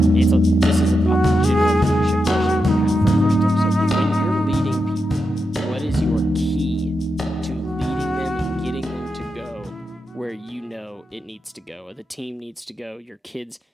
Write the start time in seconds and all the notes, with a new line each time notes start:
Already playing: E2 F#3 G#3 B3 D#4
0.02 cajon slap, shaker
0.18 cajon slap, shaker
0.42 cajon slap, shaker
0.61 cajon slap, shaker
0.83 cajon slap, shaker
1.00 F#4, cajon slap
1.24 cajon bass, shaker
1.42 G#4, cajon slap, shaker
1.68 shaker
1.82 cajon bass
1.86 G#4, shaker
2.07 cajon slap, shaker
2.25 F#4, cajon slap, shaker
2.47 cajon slap, shaker
2.63 E2 F#3 G#3, cajon bass
2.68 B3 D#4
2.88 cajon slap, shaker
3.01 G#2 F#3
3.07 A3, cajon bass, shaker
3.11 C4 D#4
3.30 cajon slap, shaker
3.33 cajon slap
3.47 cajon slap, shaker
3.71 cajon slap, shaker
3.88 cajon slap, shaker
4.12 cajon slap, shaker
4.29 cajon slap
4.53 cajon bass, shaker
4.70 cajon slap, shaker
4.94 cajon slap, shaker
5.11 cajon bass, shaker
5.35 cajon slap, shaker
5.54 cajon slap, shaker
5.75 cajon slap, shaker
5.79 cajon slap
5.88 C#2 D#3
5.94 E3 G#3 B3, cajon bass
6.01 D#4
6.17 cajon slap, shaker
6.35 cajon slap, shaker
6.59 cajon slap, shaker
6.74 cajon slap
6.78 shaker
6.99 cajon slap, shaker
7.18 cajon slap, shaker
7.40 cajon slap, shaker
7.57 F#4, cajon slap
7.81 cajon bass, shaker
7.99 cajon slap, shaker
8.22 cajon slap, shaker
8.37 C#2 E3 G#3, cajon bass
8.42 B3 E4, shaker
8.63 cajon slap, shaker
8.82 G#4, cajon slap, shaker
9.03 cajon slap, shaker
9.21 cajon bass
9.45 cajon slap, shaker
9.57 B2 F#3
9.64 A3 C#4 E4, cajon bass, shaker
9.71 E4
9.87 cajon slap, shaker
9.89 cajon slap
10.03 F#4, cajon slap, shaker
10.28 cajon slap, shaker
10.46 G#4, cajon slap, shaker
10.69 cajon slap, shaker
10.86 cajon slap, shaker
10.90 F#4
11.10 cajon bass, shaker
11.28 E4, cajon slap, shaker
11.51 cajon slap, shaker
11.68 cajon bass, shaker
11.93 cajon slap, shaker
12.11 cajon slap, shaker
12.33 cajon slap, shaker
12.37 cajon slap
12.51 cajon bass, shaker
12.74 cajon bass, shaker